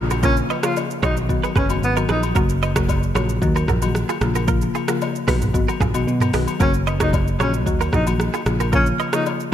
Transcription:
Already playing: A#1 C#3 F3 A#3 F4, downlifter
0.11 F#4 A#4, high agogo, shaker
0.23 C#3 F3 A#3 C#4 F4 A#4, kick, shaker
0.37 shaker
0.50 B4 D#5, high agogo, shaker
0.63 C#3 F3 A#3 F4 A#4 C#5, cross-stick, shaker
0.76 high agogo, low woodblock, shaker
0.90 shaker
1.03 B1 D#3 F#3 B3 D#4 F#4 C#5, kick, cross-stick, high agogo, shaker
1.17 shaker
1.29 D#3 F#3 B3 F#4, kick, shaker
1.44 G#4 B4, high agogo, shaker
1.56 F#1 C#4 G#4 B4, kick, cross-stick, mid tom, shaker
1.69 D#3 F#3 B3 F#4, high agogo, shaker
1.82 G#1 B3, shaker
1.96 D#3 F#3 B3 F#4 A#4, high agogo, shaker
2.09 A#1 D#4 G#4 B4, cross-stick, shaker
2.23 high agogo, shaker
2.35 F#1 C#3 F#3 A#3 F#4 A#4, kick, shaker
2.49 shaker
2.62 B4 D#5, high agogo, shaker
2.75 C#3 F#3 A#3 F#4 A#4 C#5, kick, cross-stick, shaker
2.89 kick, high agogo, low woodblock, shaker
3.03 shaker
3.15 A#1 C#3 F#3 A#3 F#4 A#4 C#5, cross-stick, high agogo, shaker
3.29 shaker
3.42 D#2 D#3 F#3 A#3 F#4, kick, shaker
3.56 F#4 A#4, high agogo, shaker
3.68 A#1 F#4 A#4, kick, cross-stick, mid tom, shaker
3.82 D#3 F#3 A#3 F#4, high agogo, shaker
3.95 cross-stick, shaker
4.09 F4 G#4, high agogo, shaker
4.21 A#1 C#3 F3 A#3 F4, cross-stick, shaker
4.35 F#4 A#4, high agogo, shaker
4.48 C#3 F3 A#3 F4 A#4, kick, shaker
4.61 shaker
4.75 F4 G#4, high agogo, shaker
4.88 C#3 F3 A#3 F4 F#4 A#4, cross-stick, shaker
5.01 high agogo, low woodblock, shaker
5.15 shaker
5.27 B1 D#3 F#3 B3 F#4 B4, kick, cross-stick, open hi-hat, high agogo, shaker
5.42 mid tom, shaker
5.54 G#1 D#3 F#3 B3 F#4, kick, shaker
5.68 F#4 A#4, high agogo, shaker
5.80 A#1 F4 G#4, kick, cross-stick, mid tom, shaker
5.94 B1 D#3 F#3 B3 F#4, high agogo, shaker
6.07 B2, shaker
6.20 F#4 A#4, mid tom, high agogo, shaker
6.33 B1 D#3 F#3 B3 F#4 G#4 B4, cross-stick, open hi-hat, shaker
6.48 high agogo, shaker
6.60 F#1 C#3 F#3 A#3 C#4 F#4 A#4, kick, shaker
6.74 shaker
6.87 B4 D#5, high agogo, shaker
7.00 C#3 F#3 A#3 D#4 F#4 A#4 C#5, kick, cross-stick, shaker
7.13 kick, high agogo, low woodblock, shaker
7.27 shaker
7.39 A#1 C#3 F#3 A#3 C#4 F#4 A#4 C#5, cross-stick, high agogo, shaker
7.54 shaker
7.66 D#2 D#3 F#3 A#3 F#4, kick, shaker
7.81 F#4 A#4, high agogo, shaker
7.93 A#1 D#4 F#4 A#4, kick, cross-stick, mid tom, shaker
8.06 D#3 F#3 A#3 F#4, high agogo, shaker
8.20 cross-stick, shaker
8.34 F4 G#4, high agogo, shaker
8.46 A#1 C#3 F3 A#3 F4, cross-stick, shaker
8.60 F#4 A#4, high agogo, shaker
8.72 C#3 F3 A#3 C#4 F4 A#4, kick, shaker
8.86 shaker
9.00 B4 D#5, high agogo, shaker
9.13 C#3 F3 A#3 D#4 F4 A#4 C#5, cross-stick, shaker
9.26 high agogo, low woodblock, shaker
9.40 shaker

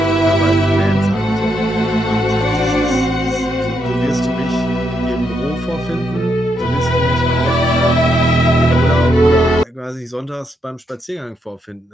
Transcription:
Already playing: G1 E4 G4 B4 E5
0.71 G3 G4
1.14 A1 A3 F#4 A4 C5 F#5
2.44 D4 D5
2.90 C4 C5
3.81 B1 B3 G4 B4
3.86 E5
5.23 F#4 D#5
5.69 G4
6.15 A4
6.60 E1 E2 E4 B4 G5
7.46 D5
7.89 E5
8.71 B4
9.12 F#4 A4 B5

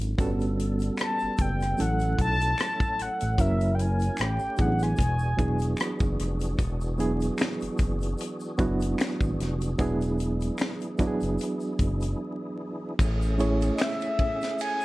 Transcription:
Already playing: G#1 F#3 C4 D4 E4 A4
0.01 closed hi-hat, shaker
0.18 G1 G3 B3 C#4 F#4 A4, kick, closed hi-hat, shaker
0.40 closed hi-hat, shaker
0.59 closed hi-hat
0.80 closed hi-hat, shaker
0.97 A5, finger snap, cross-stick, closed hi-hat, shaker
1.19 F#1, shaker
1.38 F#1 G5, kick, closed hi-hat, shaker
1.60 cross-stick, closed hi-hat, shaker
1.77 A1 F#3 A3 C#4 E4 A4 F#5, closed hi-hat, shaker
1.99 closed hi-hat, shaker
2.19 B1 A5, kick, closed hi-hat
2.40 closed hi-hat, shaker
2.58 finger snap, cross-stick, closed hi-hat, shaker
2.80 kick, shaker
2.99 A1 F#5, cross-stick, closed hi-hat
3.21 A1, closed hi-hat, shaker
3.37 F#1 F#3 A#3 C#4 E4 A#4 E5, kick, closed hi-hat, shaker
3.61 closed hi-hat, shaker
3.75 G5
3.79 G#5, closed hi-hat
4.00 closed hi-hat, shaker
4.17 A1 A3 G4 G5, finger snap, closed hi-hat, shaker
4.21 cross-stick
4.39 A1, shaker
4.57 A1 F#3 B3 D4 E4 G#4, kick, closed hi-hat, shaker
4.61 F#5
4.79 G#5, cross-stick, closed hi-hat, shaker
4.97 E1 E3 D4 F#4 G#4, kick, closed hi-hat, shaker
5.19 shaker
5.37 E1 F#3 B3 D4 E4 G#4, kick, closed hi-hat
5.59 closed hi-hat, shaker
5.77 finger snap, cross-stick, closed hi-hat, shaker
6.00 F#1, kick, shaker
6.19 F1, cross-stick, closed hi-hat
6.40 closed hi-hat, shaker
6.57 E1 E3 D4 F#4 G#4, kick, closed hi-hat, shaker
6.81 shaker
6.98 F#3 B3 D4 E4 G#4, closed hi-hat, shaker
7.21 closed hi-hat, shaker
7.38 finger snap, snare, closed hi-hat, shaker
7.42 finger snap
7.60 F#1, closed hi-hat, shaker
7.78 F#1, kick, closed hi-hat, shaker
8.01 closed hi-hat, shaker
8.18 closed hi-hat, shaker
8.40 shaker
8.58 F#1 F#3 B3 D4 E4 F#4, kick, closed hi-hat, shaker
8.80 closed hi-hat, shaker
8.98 finger snap, snare, closed hi-hat, shaker
9.02 finger snap
9.21 G#1, kick, shaker
9.40 F1, snare, closed hi-hat
9.61 closed hi-hat, shaker
9.78 E1 F#3 B3 D4 E4 G#4, kick, closed hi-hat, shaker
10.01 closed hi-hat, shaker
10.18 closed hi-hat, shaker
10.41 closed hi-hat, shaker
10.58 finger snap, snare, closed hi-hat, shaker
10.62 finger snap
10.80 closed hi-hat, shaker
10.98 F#1 F#3 B3 D4 E4 F#4, kick, closed hi-hat, shaker
11.07 G#4
11.21 F#1, closed hi-hat, shaker
11.38 closed hi-hat, shaker
11.60 shaker
11.79 F#1, kick, closed hi-hat, shaker
12.01 closed hi-hat, shaker
12.99 A1 A3 C#4 G#4, kick, ride, shaker
13.22 shaker
13.38 A3 C#4 E4 G#4 C#5, ride, shaker
13.61 ride, shaker
13.75 D#5, finger snap, shaker
13.79 E5, finger snap, snare, ride
14.00 ride, shaker
14.19 kick, ride
14.42 snare, ride, shaker
14.59 G#5, ride, shaker
14.81 shaker

